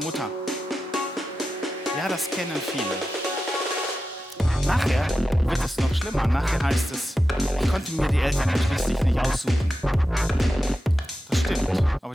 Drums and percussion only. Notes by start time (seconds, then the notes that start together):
0.01 open hi-hat
0.14 snare
0.48 snare, open hi-hat
0.71 snare
0.94 snare, open hi-hat
1.17 snare
1.40 snare, open hi-hat
1.63 snare
1.86 snare, open hi-hat
2.09 snare
2.32 snare, open hi-hat
2.55 snare
2.68 snare
2.78 snare, open hi-hat
2.91 snare
3.01 snare
3.14 snare
3.25 snare, open hi-hat
3.37 snare
3.48 snare
3.54 snare
3.60 snare
3.65 snare
3.71 snare, open hi-hat
3.77 snare
3.83 snare
3.89 snare
4.40 kick, crash
4.63 open hi-hat
4.86 kick, snare
5.09 open hi-hat
5.32 kick
5.55 finger snap, open hi-hat
5.78 kick, snare
5.91 kick
6.01 finger snap, open hi-hat
6.24 kick
6.48 open hi-hat
6.60 finger snap, kick
6.71 kick, snare
6.94 snare, open hi-hat
7.17 kick
7.30 finger snap
7.40 open hi-hat
7.63 kick, snare
7.76 finger snap
7.86 open hi-hat
8.09 kick
8.32 open hi-hat
8.55 kick, snare
8.78 open hi-hat
9.01 kick
9.24 finger snap, open hi-hat
9.48 kick, snare
9.60 kick
9.71 finger snap, open hi-hat
9.94 kick
10.17 open hi-hat
10.29 finger snap, kick
10.40 kick, snare
10.63 snare, open hi-hat
10.86 kick
10.99 finger snap
11.09 open hi-hat
11.32 kick, snare
11.45 finger snap
11.55 open hi-hat
11.78 kick